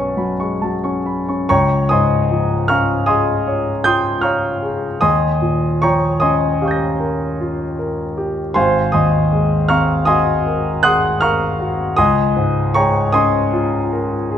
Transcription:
grand piano
Already playing: B1 F#3 B3 C#4 B4 C#5 D#5 F#5 A5 C#6 A6 D#7
0.17 F#3 B5
0.40 G#3 C#6
0.62 F#3 A5
0.84 C#4 C#6
1.06 B5
1.29 C#4 C#6
1.49 C#2 C#5 G5 A#5 C#6
1.89 G#2 D#5 G#5 C6 D#6
2.31 F3
2.68 C#4 F5 A#5 C#6 F6
3.06 G#4 D#5 G#5 C6 D#6
3.47 C#5
3.84 F4 G5 C6 D#6 G6
4.21 C#5 F5 A#5 C#6 F6
4.63 G#4
5.01 D#2 D#5 G#5 C6 D#6
5.42 A#2
5.82 F3 C#5 G5 A#5 C#6
6.20 C#4 D#5 G#5 C6 D#6
6.62 G4 F5 C#6
6.68 G6 A#6
7.00 A#4
7.40 F4
7.79 A#4
8.18 G4
8.54 G#1 C5 F5 G#5 C6
8.92 D#2 D#5 G#5 C6 D#6
9.32 G#3
9.69 C4 F5 A#5 C#6 F6
10.05 F#4 D#5 G#5 C6 D#6
10.46 A#4
10.83 G#4 F#5 C6 D#6 F#6
11.21 A#4 F5 A#5 C#6 F6
11.60 F#4
11.96 C#2 D#5 G#5 C6 D#6
12.37 G#2
12.74 G#3 C#5 G5 A#5 C#6
13.12 C#4 D#5 G#5 C6 D#6
13.53 F4
13.93 A#4
14.30 G#4

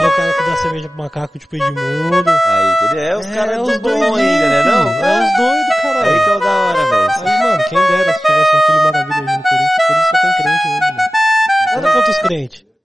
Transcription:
bandoneon
0.03 C#5
0.38 B4
1.60 C#5
1.76 B4
2.12 C#5
2.27 E5
3.68 C#5
3.87 B4
4.01 D#5
4.18 E5
4.85 E5
5.02 G#5
5.20 G5
5.34 F#5
5.70 E5
6.03 D#5
6.41 B4
6.74 C5
6.91 D#5
7.08 G5
7.26 F#5
7.41 E5
7.59 D#5
7.75 C#5
8.08 E5
8.25 D#5
8.94 F#5
9.11 A5
9.27 G5
9.45 F#5
9.79 E5
10.14 F#5
10.46 G#5
10.81 F#5
10.98 F#5
11.14 A5
11.49 G5
11.66 F#5
11.85 D#5
12.24 E5

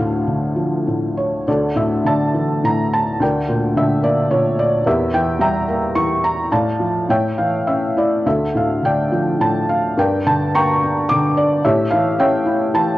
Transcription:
felt piano
Already playing: D2 A4 F5
0.00 A2
0.27 D3
0.56 F3
0.87 A2
1.17 C#5
1.48 D2 A4 D5
1.75 A2 E5
2.04 D3 D5 E5 A5
2.34 E3
2.64 A2 A#5
2.94 A5
3.20 D2 A#4 D5 G5
3.49 A#2
3.76 D3 E5
4.02 A#3 D5
4.31 A#2 C#5
4.59 D5
4.86 E2 G4 A#4 E5
5.14 E3 G5
5.39 G3 E5 G5 A#5
5.68 A#3
5.95 E3 C#6
6.24 A#5
6.51 A2 D5 F5 A5
6.79 F3
7.09 A2 C#5 E5 G5
7.38 E3 F5
7.67 C#4 E5
7.97 E4 D5
8.26 D2 A4 E5
8.55 A2 F5
8.83 D3 D5 G5
9.12 F3
9.40 A2 A5
9.69 F5
9.97 G2 A#4 D5 G5
10.26 D3 A5
10.55 A#3 G5 A#5 C#6
10.83 D4
11.09 D3 D6
11.37 D5
11.65 A2 G4 C#5 E5
11.91 E3 F5
12.19 C#4 C#5 E5 G5
12.46 E4
12.74 E3 A5

